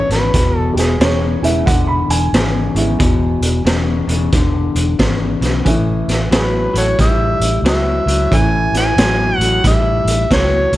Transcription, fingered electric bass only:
0.09 G#1
0.34 E1
0.75 E1
1.00 E1
1.42 E1
1.67 E1
2.09 E1
2.33 G#1
2.75 G#1
3.00 E1
3.41 E1
3.65 E1
4.07 E1
4.33 E1
4.75 E1
4.99 G#1
5.41 B1
5.66 A1
6.08 A1
6.31 A1
6.74 A1
6.98 A1
7.40 A1
7.62 C#2
8.06 C#2
8.32 A1
8.72 A1
8.97 A1
9.38 A1
9.64 A1
10.05 A1
10.30 C#2
10.72 C#2

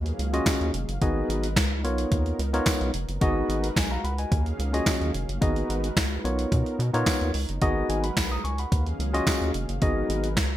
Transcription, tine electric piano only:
0.33 C#4 F4 F#4 G#4 D#5
1.01 B3 D#4 F#4 G#4 D#5
1.84 B3 D#4 F4 A#4 C#5
2.54 B3 D#4 F4 A#4 C#5
3.21 B3 D#4 F#4 G#4 D#5
3.77 D#5 G#5
3.91 F5 A#5
4.04 F#5 B5
4.19 D#5 G#5
4.73 C#4 F4 F#4 G#4 D#5
5.41 B3 D#4 F#4 G#4 D#5
6.24 B3 D#4 F4 A#4 C#5
6.94 B3 D#4 F4 A#4 C#5
7.62 B3 D#4 F#4 G#4 D#5
7.90 D#5 G#5
8.04 F#5 B5
8.32 A#5 D#6
8.44 G#5 C#6
8.59 F#5 B5
9.13 C#4 F4 F#4 G#4 D#5
9.82 B3 D#4 F#4 G#4 D#5

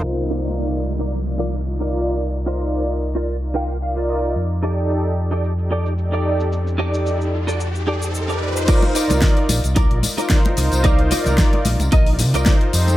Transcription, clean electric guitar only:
0.30 D#4 F4 A#4 D5
0.99 D#4 F4 A#4 D5
1.38 D#4 F4 A#4 D5
1.80 D#4 F4 A#4 D5
2.46 D#4 F4 A#4 C5
3.15 D#4 F4 A#4 D5
3.54 D#4 F4 A#4 F5 G5
3.82 F5
3.96 D#4 F4 A#4 D5
4.09 D#5
4.63 D#4 G4 A4 D5
5.31 D#4 G4 A4 D5
5.71 D#4 G4 A4 D5
6.12 D#4 G4 A4 D5
6.78 D#4 G4 A4 D5
7.47 D#4 G4 A4 D5
7.87 D#4 G4 A4 D5
8.28 D#4 G4 A4 D5
8.67 D#4 F4 A#4 D5
8.95 D#4 F4 A#4 D5
9.37 muted clean electric guitar stroke
9.76 D#4 F4 A#4 D5
10.17 D#4 F4 A#4 D5
10.57 muted clean electric guitar stroke
10.84 D#4 F4 A#4 D5
11.11 D#4 F4 A#4 D5
11.53 muted clean electric guitar stroke
11.92 D#4 F4 A#4 D#5
12.34 D#4 F4 A#4 D5
12.73 muted clean electric guitar stroke

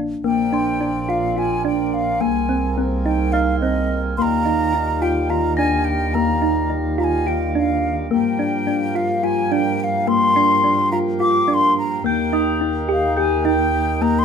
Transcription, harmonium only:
0.25 C3 A#3 D4
2.22 G#4
4.17 D#3 G3 F4
8.09 F3 A#3 G4
12.05 D#3 A#3

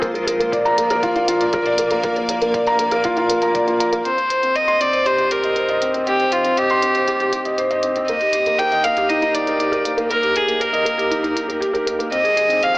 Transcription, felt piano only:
0.02 A#3
0.14 A#4
0.27 A#4
0.40 A#3
0.52 D5
0.65 A#5
0.78 A#3
0.91 A#4
1.03 F4
1.16 F4
1.28 F4
1.41 D5
1.54 A#4
1.66 D5
1.79 A#3
1.91 A#3
2.04 A#3
2.16 A#4
2.29 A#4
2.42 A#3
2.54 D5
2.67 A#5
2.79 A#3
2.92 A#4
3.05 F4
3.17 F4
3.30 A#3
3.42 A#5
3.55 D5
3.67 F4
3.80 A#5
3.92 A#3
4.05 C4
4.17 C5
4.30 C5
4.42 C4
4.55 D#5
4.68 C6
4.80 C4
4.92 C5
5.06 G4
5.18 G4
5.31 G4
5.44 D#5
5.56 C5
5.69 D#5
5.82 C4
5.94 C4
6.07 C4
6.20 C5
6.32 C5
6.45 C4
6.58 D#5
6.70 C6
6.83 C4
6.95 C5
7.08 G4
7.21 G4
7.33 G4
7.45 D#5
7.58 C5
7.70 D#5
7.84 C4
7.96 C4
8.09 A#3
8.21 G4
8.34 G4
8.47 A#3
8.59 A#4
8.72 D#5
8.85 A#3
8.97 G4
9.10 D#4
9.22 D#4
9.35 D#4
9.47 A#4
9.59 G4
9.72 A#4
9.85 A#3
9.97 A#3
10.10 A#3
10.23 G4
10.35 G4
10.48 A#3
10.60 A#4
10.73 D#5
10.85 A#3
10.98 G4
11.10 D#4
11.23 D#4
11.35 D#4
11.48 A#4
11.60 G4
11.73 A#4
11.86 A#3
11.99 A#3
12.11 C4
12.24 G#4
12.36 G#4
12.49 C4
12.62 C5
12.74 F5

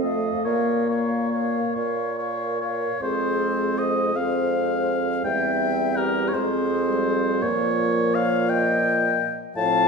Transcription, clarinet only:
0.02 A4
0.45 A#4
0.89 A#4
1.33 A#4
1.76 A#4
2.18 A#4
2.61 A#4
3.00 C4
4.15 C4
5.24 C4
6.34 C4
7.43 A#3
9.56 C4

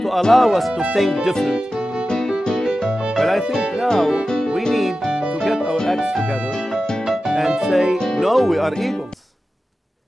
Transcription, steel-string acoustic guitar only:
0.23 A3 B3 D#4 F#4
0.62 E2
0.99 B3 D4 E4 G4
1.35 B3 D4 E4 G4
1.72 B2
2.10 B3 D#4 F#4 A4
2.46 B3 D#4 F#4 A4
2.82 A2
3.18 C#4 E4 G4 A4
3.54 C#4 E4 G4 A4
3.90 C4 D4 G4 A4
4.28 B3 D4 F#4 A4
4.65 B3 D4 F#4 A4
5.04 D3
5.40 A3 D4 F#4 A4
5.79 A3 D4 F#4 A4
6.16 A2
6.52 A3 C#4 E4 G4
6.89 A3 C#4 E4 G4
7.26 D3
7.63 A3 C4 D4 F#4
8.00 A3 C4 D4 F#4
8.38 G2
8.76 G3 B3 D4 G4

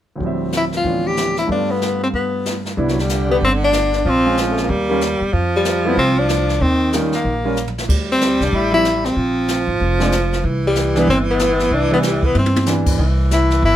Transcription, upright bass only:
2.77 C2
3.41 G1
4.05 A#1
4.69 D#2
5.21 E2
5.33 F2
5.97 C2
6.61 D#2
7.24 A#1
7.89 D2
8.40 C2
8.52 A1
9.16 A#1
9.67 G#1
9.80 F1
10.44 C2
11.07 G1
11.71 C2
12.35 G2
12.99 C2
13.62 G1

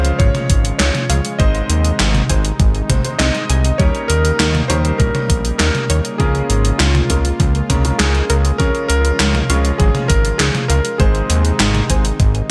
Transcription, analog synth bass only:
Already playing: C#2
0.20 G#1
0.50 G#1
0.80 C#2
1.10 C#2
1.40 G#1
1.70 D#2
2.00 G#1
2.30 G#1
2.60 G#1
2.90 G#1
3.20 C2
3.50 C2
3.80 D#2
4.10 D#2
4.40 D#2
4.70 D#2
5.00 A#1
5.30 A#1
5.60 D#2
5.90 D#2
6.20 C#2
6.50 G#1
6.80 C#2
7.10 C#2
7.40 C#2
7.70 C#2
8.00 C#2
8.30 C#2
8.60 C#2
8.90 C#2
9.20 C#2
9.50 C#2
9.80 G#1
10.10 G#1
10.40 C#2
10.70 C#2
11.00 G#1
11.30 D#2
11.60 G#1
11.90 G#1
12.20 G#1

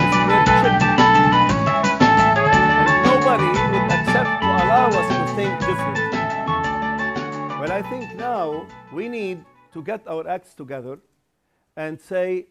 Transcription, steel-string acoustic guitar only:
Already playing: F#3 A3 D4
0.47 B2 A3
0.65 D4
0.81 A3
0.98 D3
1.14 C#3
1.31 B2
1.47 A2 C#4
1.67 E4
1.85 C#4
2.53 D3 F#3 A3 D4 F#4
2.72 A3
2.89 F#4
3.04 F#3
3.23 A3
3.55 B2
3.74 A3
3.90 A4
4.07 F#3
4.25 A3
4.57 B2
4.76 A3
4.93 A4
5.10 G3
5.27 A3
5.61 A2
5.78 C#4
5.96 A4
6.13 A2
6.30 B2
6.47 C#3
6.63 D3
6.82 A3
7.00 F#4
7.14 E3
7.32 D3
7.49 C#3
7.66 B2
8.01 F#4
8.09 A4
8.17 F#3
8.35 A3
8.69 B2
8.89 A3
9.05 D4
9.23 G3
9.40 A3
9.72 A2
9.91 C#4
10.09 E4
10.25 E3
10.43 C#4

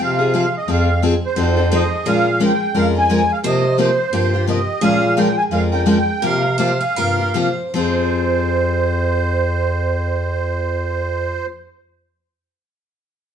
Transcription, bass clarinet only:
0.00 C3
0.67 F2
1.36 F2
2.05 A#2
2.75 F2
3.44 C3
4.13 G2
4.82 A#2
5.51 F2
6.22 C3
6.96 G2
7.75 F2

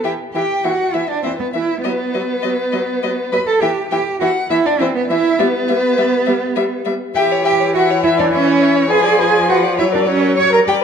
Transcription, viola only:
0.04 E3
0.35 E3
0.65 E3
0.95 E3
1.25 E3
1.55 E3
1.85 F#3
2.15 F#3
2.44 F#3
2.73 F#3
3.03 F#3
3.32 F#3
3.62 E3
3.92 E3
4.21 E3
4.50 E3
4.81 E3
5.10 E3
5.39 G3
5.69 G3
5.98 G3
6.27 G3
6.56 G3
6.86 G3
7.16 E3
8.91 F3
9.79 F#3
10.68 G3

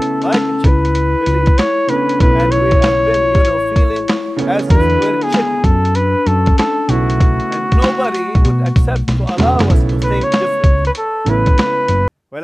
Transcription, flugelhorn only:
Already playing: A4
0.23 A4
0.65 B4
1.59 C#5
1.89 B4
2.21 B4
2.51 C#5
4.71 B4
5.23 G#4
5.65 A4
5.96 B4
6.27 A4
6.58 A4
6.90 F#4
10.03 B4
10.24 C#5
10.87 B4
10.98 A4
11.29 B4

